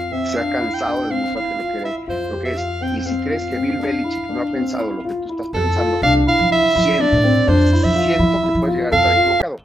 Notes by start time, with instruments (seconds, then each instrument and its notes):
Already playing: upright bass F2, soprano saxophone F5
0.12 grand piano C4, soprano saxophone E5
0.36 grand piano D4, soprano saxophone F5
0.60 grand piano E4
0.74 soprano saxophone G5
0.85 grand piano D4
1.10 grand piano C4, soprano saxophone F5
1.35 grand piano E4, soprano saxophone F5
1.59 grand piano F4
1.83 grand piano E4, soprano saxophone E5
2.07 upright bass F2, grand piano F4, soprano saxophone C5
2.32 grand piano G4
2.45 soprano saxophone E5
2.56 grand piano F4, soprano saxophone F5
2.81 grand piano C4, soprano saxophone G5
2.98 soprano saxophone G5
3.06 grand piano C4, soprano saxophone F5
3.31 grand piano F4
3.55 grand piano C4
3.79 grand piano D4
4.04 grand piano E4
4.29 grand piano D4
4.55 grand piano C4
4.79 grand piano E4
5.05 grand piano F4
5.29 grand piano E4
5.53 upright bass F2, grand piano A4, soprano saxophone A4
5.78 grand piano F4
6.02 upright bass C2, grand piano D4, soprano saxophone F5
6.27 grand piano E4, soprano saxophone F5
6.39 upright bass F3
6.51 grand piano E4, soprano saxophone E5
6.75 upright bass F3, grand piano E4
6.99 grand piano D4, soprano saxophone D5
7.12 upright bass A2
7.24 grand piano C4
7.48 upright bass F2, grand piano D4, soprano saxophone C5
7.73 grand piano E4
7.84 upright bass F3, soprano saxophone E5
7.96 grand piano F4
8.19 upright bass F3, grand piano E4
8.43 grand piano E4
8.55 upright bass F3
8.67 grand piano F4
8.91 upright bass F2, grand piano A4, soprano saxophone F5
9.16 grand piano F4